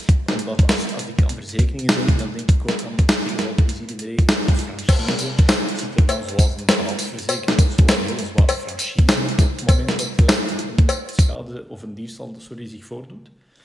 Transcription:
0.09 kick, closed hi-hat
0.28 snare, closed hi-hat
0.39 closed hi-hat
0.59 kick, closed hi-hat
0.69 snare, closed hi-hat
0.89 closed hi-hat
0.99 closed hi-hat
1.19 kick, closed hi-hat
1.29 closed hi-hat
1.49 closed hi-hat
1.59 kick, closed hi-hat
1.79 closed hi-hat
1.89 snare, closed hi-hat
2.09 kick, closed hi-hat
2.19 closed hi-hat
2.39 closed hi-hat
2.49 kick, closed hi-hat
2.68 snare, closed hi-hat
2.79 closed hi-hat
2.99 kick, closed hi-hat
3.09 snare, closed hi-hat
3.29 closed hi-hat
3.39 snare, closed hi-hat
3.58 kick, closed hi-hat
3.69 closed hi-hat
3.89 closed hi-hat
3.99 closed hi-hat
4.19 kick, closed hi-hat
4.29 snare, closed hi-hat
4.48 kick, closed hi-hat
4.59 closed hi-hat
4.79 closed hi-hat
4.89 kick, closed hi-hat, crash, tambourine, cowbell
5.08 snare, closed hi-hat
5.19 closed hi-hat, tambourine
5.39 kick, closed hi-hat
5.49 snare, closed hi-hat, tambourine, cowbell
5.69 closed hi-hat
5.79 closed hi-hat
5.98 kick, closed hi-hat
6.09 closed hi-hat, tambourine, cowbell
6.29 closed hi-hat
6.39 kick, closed hi-hat, tambourine
6.59 closed hi-hat
6.69 snare, closed hi-hat, tambourine, cowbell
6.89 closed hi-hat
6.99 closed hi-hat, tambourine
7.19 closed hi-hat
7.29 closed hi-hat, tambourine, cowbell
7.48 snare, closed hi-hat
7.59 kick, closed hi-hat, tambourine
7.78 kick, closed hi-hat
7.88 snare, closed hi-hat, tambourine, cowbell
8.08 closed hi-hat
8.19 closed hi-hat
8.38 kick, closed hi-hat
8.49 closed hi-hat, tambourine, cowbell
8.69 closed hi-hat
8.79 closed hi-hat, tambourine
8.99 kick, closed hi-hat
9.09 snare, closed hi-hat, tambourine, cowbell
9.29 closed hi-hat
9.39 kick, closed hi-hat, tambourine
9.59 closed hi-hat
9.69 kick, closed hi-hat, tambourine, cowbell
9.88 snare, closed hi-hat
9.99 closed hi-hat, tambourine
10.19 kick, closed hi-hat
10.28 snare, closed hi-hat, tambourine, cowbell
10.49 closed hi-hat
10.59 closed hi-hat
10.78 kick, closed hi-hat
10.89 closed hi-hat, tambourine, cowbell
11.09 closed hi-hat
11.19 kick, closed hi-hat, tambourine

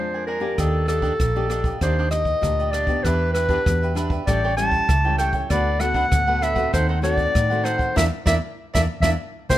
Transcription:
Already playing: F2 F3 G#3 D4 A#4 C5 D5 G#5
0.14 A#4 D5 G#5
0.27 D4 A#4 D5 G#5
0.40 A#3 D4 G4 A#4 D5 G#5
0.58 D#2 D#3 D4 G4 A4 D5 D#5, kick, cross-stick, closed hi-hat
0.87 A#3 D4 G4 A4 D5 D#5, cross-stick, closed hi-hat
1.02 D4 G4 D5 D#5, kick
1.20 A#1 A#2, kick, cross-stick, closed hi-hat
1.36 A#3 D4 G4 D5 D#5
1.49 A#3 D4 G4 D5 D#5, cross-stick, closed hi-hat
1.64 G4 D5 D#5, kick, closed hi-hat
1.81 D#2 D#3 A#3 D4 G4 C5 D5 D#5, kick, cross-stick, closed hi-hat
1.99 D4 G4 D5 D#5
2.11 G4 D#5, cross-stick, closed hi-hat
2.25 kick
2.41 D2 A#2 A#3 D4 G4, kick, cross-stick, closed hi-hat
2.59 G4 D5 D#5, closed hi-hat
2.71 D4 G4 D5 D#5, cross-stick, closed hi-hat
2.87 B3 D4 G4 D5 D#5, kick
3.04 E2 E3 D4 G4 B4 E5, kick, cross-stick, closed hi-hat
3.33 D4 G4 B4 E5, cross-stick, closed hi-hat
3.48 B3 D4 G4 B4 E5, kick, closed hi-hat
3.66 E2 B2, kick, cross-stick, closed hi-hat
3.82 G4 B4 E5, closed hi-hat
3.95 B3 D4 G4 B4 E5, cross-stick, closed hi-hat
4.10 G4 B4 E5, kick
4.26 A1 A2 G3 C#4 E4 G4 A4 C#5 D5 G5, kick, cross-stick, closed hi-hat
4.44 G4 A4 C#5 G5
4.57 G3 C#4 E4 G4 A4 C#5 G5 A5, cross-stick, closed hi-hat
4.72 kick
4.88 C#2 E3, kick, cross-stick, closed hi-hat
5.04 G3 C#4 E4 A4 C#5 G5
5.18 G4 A4 C#5 G5, cross-stick, closed hi-hat
5.33 A4 C#5 G5, kick, closed hi-hat
5.49 D2 D3 A3 B3 D4 F#4 A4 B4 D5 F#5, kick, cross-stick, closed hi-hat
5.80 A3 B3 D4 F#4 A4 B4 F#5, cross-stick, closed hi-hat
5.94 D4 A4 B4 F#5, kick
6.11 D2 A2, kick, cross-stick, closed hi-hat
6.27 A3 B3 F#4 A4 B4 F#5
6.42 D4 A4 B4 E5 F#5, cross-stick, closed hi-hat
6.55 A3 C4 F#4 A4 B4 F#5, kick, closed hi-hat
6.73 D#2 D#3 D#4 A4 C5 F#5, kick, cross-stick, closed hi-hat
6.89 D#4 A4 C5 F#5
7.02 A3 C4 D#4 F#4 A4 C5 D5 F#5, cross-stick, closed hi-hat
7.18 kick
7.35 A2 D#3, kick, cross-stick, closed hi-hat
7.50 A3 C4 F#4 A4 C5 F#5, closed hi-hat
7.63 D#4 A4 C5 F#5, cross-stick, closed hi-hat
7.78 A4 C5 F#5, kick
7.96 E2 A#3 D4 E4 A#4 D5 E5, kick, snare
8.26 E2 A#3 D4 E4 A#4 D5 E5, kick, snare
8.74 E2 A#3 D4 E4 A#4 D5 E5, kick, snare
9.00 E2 A#3 D4 E4 A#4 D5 E5, kick, snare
9.49 C2 A#3 C4 E4 G4 A#4 C5, kick, snare

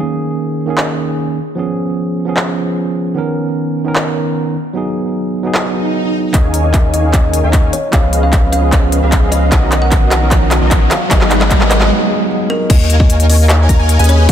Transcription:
Already playing: D#3 A#3
0.00 C#4 G#4
0.66 D#3 A#3 C#4
0.70 G#4
0.78 clap
1.55 F3 B3 C#4
1.59 G#4
2.25 F3 B3 C#4 G#4
2.37 clap
3.14 D#3 B3 C#4
3.18 A#4
3.84 D#3 B3 C#4
3.88 A#4
3.96 clap
4.73 F#3 B3 D#4 G#4
5.43 F#3 B3 D#4
5.47 G#4
5.55 clap, swell
6.32 D#2 D#3 A#3 C#4 D#4 A#4 C#5 D#5 F5 G#5, kick, clap, closed hi-hat, riser
6.36 G#4
6.54 closed hi-hat
6.64 D#5
6.74 kick, clap, closed hi-hat
6.94 D#5, closed hi-hat
7.02 D#3 A#3 C#4
7.06 G#4
7.13 kick, clap, closed hi-hat
7.33 closed hi-hat
7.44 D#2 D#4 A#4 C#5 F5 G#5
7.53 kick, clap, closed hi-hat
7.73 C#5, closed hi-hat
7.91 C#2 F3 B3 C#4 G#4 B4 D#5 F5, kick, clap, closed hi-hat
8.13 closed hi-hat
8.23 F5
8.33 kick, clap, closed hi-hat
8.52 F5, closed hi-hat
8.61 F3 B3 C#4
8.65 G#4
8.72 kick, clap, closed hi-hat
8.92 closed hi-hat
9.03 C#2 C#4 G#4 B4 D#5 F5
9.12 kick, clap, closed hi-hat
9.32 D#5, closed hi-hat
9.50 B1 D#3 B3 C#4 F#4 A#4 C#5 D#5 F#5, kick, clap, closed hi-hat
9.72 clap, closed hi-hat
9.82 F#5
9.92 kick, clap, closed hi-hat
10.11 F#5, clap, closed hi-hat
10.20 D#3 B3 C#4
10.24 A#4
10.31 kick, clap, closed hi-hat
10.51 clap, closed hi-hat
10.61 B1 B3 F#4 A#4 C#5 D#5
10.71 kick, clap, closed hi-hat
10.91 F5, clap, closed hi-hat
11.09 G#1 F#3 G#3 B3 D#4 G#4 A#4 B4 D#5 F#5, kick, clap, closed hi-hat
11.21 clap
11.31 clap, closed hi-hat
11.41 D#5, clap
11.51 kick, clap, closed hi-hat
11.61 clap
11.71 D#5, clap, closed hi-hat
11.79 F#3 B3 D#4 G#4, clap
12.50 A#4
12.70 D#2 D#4 A#4 C#5 D#5 F5 G#5, kick, closed hi-hat, crash
12.90 closed hi-hat
13.00 D#5, kick
13.10 closed hi-hat
13.20 closed hi-hat
13.30 D#5, open hi-hat
13.49 clap, closed hi-hat
13.69 D#2 D#4 A#4 C#5 F5 A#5, kick, closed hi-hat
13.79 D#2 D#4 A#4 C#5 F5 G#5
13.89 closed hi-hat
13.99 D#2 C#4 G#4 B4 D#5 G#5, closed hi-hat
14.04 closed hi-hat
14.09 C#5, closed hi-hat

